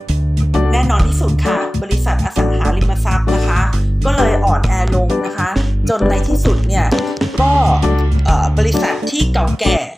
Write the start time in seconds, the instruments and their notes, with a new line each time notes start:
0.09 fingered electric bass D2, closed hi-hat
0.37 tonewheel organ D2 A2, closed hi-hat
0.53 fingered electric bass C#2, tonewheel organ F#3 A3 D4, upright piano D4 F#4 A4 D5, closed hi-hat
0.83 tonewheel organ D2 A2, closed hi-hat
0.99 fingered electric bass D2, kick, cross-stick, closed hi-hat
1.28 tonewheel organ D2 A2, closed hi-hat
1.45 tonewheel organ F#3 A3 D4, upright piano D4 F#4 A4 D5, closed hi-hat
1.74 tonewheel organ D2 A2, closed hi-hat
1.91 fingered electric bass B1, closed hi-hat
2.19 tonewheel organ D2 A2, closed hi-hat
2.36 fingered electric bass A1, tonewheel organ F#3 A3 D4, upright piano D4 F#4 A4 D5, closed hi-hat
2.64 fingered electric bass F#1, tonewheel organ A3 D4, closed hi-hat
2.81 fingered electric bass A1, kick, cross-stick, closed hi-hat
3.10 tonewheel organ D2 A2, closed hi-hat
3.27 tonewheel organ F#3 A3 D4, upright piano D4 F#4 A4 D5, open hi-hat
3.56 tonewheel organ D2 A2, closed hi-hat
3.73 fingered electric bass G1, closed hi-hat
4.01 tonewheel organ G2 D3, closed hi-hat
4.18 fingered electric bass F#1, tonewheel organ G3 B3 D4, upright piano D4 G4 B4 D5, closed hi-hat
4.47 tonewheel organ G2 D3, closed hi-hat
4.64 fingered electric bass A1, kick, cross-stick, closed hi-hat
4.92 tonewheel organ G2 D3, closed hi-hat
5.09 tonewheel organ G3 B3 D4, upright piano D4 G4 B4 D5, closed hi-hat
5.38 tonewheel organ G2 D3, closed hi-hat
5.56 fingered electric bass G1, snare
5.84 tonewheel organ G2 D3
6.00 fingered electric bass F#1, tonewheel organ G3 B3 D4, upright piano D4 G4 B4 D5
6.29 fingered electric bass G1, tonewheel organ B3 D4
6.46 fingered electric bass A1, kick, snare
6.75 tonewheel organ G2 D3
6.91 tonewheel organ G3 B3 D4, upright piano D4 G4 B4 D5, snare
7.21 tonewheel organ G2 D3, snare
7.38 fingered electric bass D2, crash
7.66 tonewheel organ D2 A2, closed hi-hat
7.82 fingered electric bass C#2, tonewheel organ F#3 A3 D4, upright piano D4 F#4 A4 D5, closed hi-hat
8.12 tonewheel organ D2 A2, closed hi-hat
8.28 fingered electric bass D2, kick, cross-stick, closed hi-hat
8.57 tonewheel organ D2 A2, closed hi-hat
8.73 tonewheel organ F#3 A3 D4, upright piano D4 F#4 A4 D5, open hi-hat
9.02 tonewheel organ A3 D4, closed hi-hat
9.20 fingered electric bass B1, closed hi-hat
9.47 tonewheel organ D2 A2, closed hi-hat
9.64 fingered electric bass A1, tonewheel organ F#3 A3 D4, upright piano D4 F#4 A4 D5, closed hi-hat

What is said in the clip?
แน่นอนที่สุดค่ะ บริษัทอสังหาริมทรัพย์นะคะก็เลยอ่อนแอลงนะคะจนในที่สุดเนี่ยก็บริษัทที่เก่าแก่